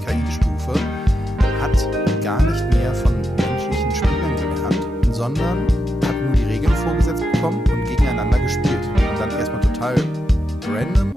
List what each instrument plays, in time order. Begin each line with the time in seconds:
Already playing: synth keys G3 D#4 A#4 D5, nylon-string guitar A#3, clean electric guitar D#4
0.08 fingered electric bass D#2, nylon-string guitar D#3 G3 A#3, closed hi-hat
0.26 closed hi-hat
0.42 fingered electric bass D#2, kick, closed hi-hat
0.59 closed hi-hat
0.74 nylon-string guitar D#3 G3 A#3, snare, closed hi-hat
1.07 fingered electric bass G1, kick, closed hi-hat
1.27 closed hi-hat
1.38 fingered electric bass G#1, synth keys G#3 C4 G5, nylon-string guitar G#3 C4, clean electric guitar D#4, kick, closed hi-hat
1.43 nylon-string guitar G4 A#4, synth keys A#4
1.60 closed hi-hat
1.73 nylon-string guitar C4 G4 A#4, kick, closed hi-hat
1.92 clean electric guitar D#4, closed hi-hat
2.06 fingered electric bass G#2, snare, closed hi-hat
2.25 closed hi-hat
2.39 fingered electric bass G#1, clean electric guitar F4, kick, closed hi-hat
2.59 closed hi-hat
2.72 fingered electric bass G#1, nylon-string guitar G#3 C4 G4 A#4, kick, closed hi-hat
3.05 fingered electric bass F1, kick, closed hi-hat
3.24 closed hi-hat
3.38 nylon-string guitar G#3 C4 A#4, clean electric guitar G4, snare, closed hi-hat
3.71 fingered electric bass D2, clean electric guitar G#4, snare, closed hi-hat
3.90 closed hi-hat
4.02 fingered electric bass D#2, nylon-string guitar D#3 D4, synth keys G3 D4 D#4, clean electric guitar A#4, kick, closed hi-hat
4.06 nylon-string guitar G4 A#4, synth keys A#4
4.23 closed hi-hat
4.37 nylon-string guitar D4 G4 A#4, closed hi-hat
4.56 closed hi-hat
4.71 snare, closed hi-hat
5.03 fingered electric bass A#2, kick, closed hi-hat
5.23 closed hi-hat
5.35 fingered electric bass A#1, nylon-string guitar D#3 D4 G4 A#4, closed hi-hat
5.69 fingered electric bass A#1, kick, closed hi-hat
5.87 closed hi-hat
6.01 nylon-string guitar D#3 D4 G4 A#4, snare, closed hi-hat
6.34 fingered electric bass G#1, kick, snare, closed hi-hat
6.54 closed hi-hat
6.65 fingered electric bass A#1, nylon-string guitar A#2 G#3, synth keys G#3 D4 F4, kick, closed hi-hat
6.70 nylon-string guitar D4 F4, clean electric guitar F4, synth keys A#4
7.01 nylon-string guitar G#3 D4 F4, kick, closed hi-hat
7.19 clean electric guitar G#4, closed hi-hat
7.33 fingered electric bass A#2, snare, closed hi-hat
7.52 closed hi-hat
7.66 fingered electric bass A#1, clean electric guitar A#4, kick, closed hi-hat
7.85 closed hi-hat
7.98 fingered electric bass A#1, nylon-string guitar A#2 G#3 D4, clean electric guitar G#4, kick, closed hi-hat
8.02 nylon-string guitar F4
8.32 fingered electric bass F1, clean electric guitar G#4, kick, closed hi-hat
8.50 closed hi-hat
8.64 nylon-string guitar A#2 G#3 D4, snare, closed hi-hat
8.68 nylon-string guitar F4
8.83 closed hi-hat
8.95 fingered electric bass D#2, synth keys G3 D#4 D5, nylon-string guitar G3 A#3, kick, closed hi-hat
8.99 nylon-string guitar D#3, clean electric guitar G4, synth keys A#4
9.16 closed hi-hat
9.30 clean electric guitar D#4, closed hi-hat
9.63 nylon-string guitar G3 A#3, kick, closed hi-hat
9.82 closed hi-hat
9.97 fingered electric bass D#3, snare, closed hi-hat
10.14 closed hi-hat
10.29 fingered electric bass D#2, kick, closed hi-hat
10.49 closed hi-hat
10.62 nylon-string guitar D#3 G3 A#3, closed hi-hat
10.81 fingered electric bass D#3
10.95 fingered electric bass G2, kick, closed hi-hat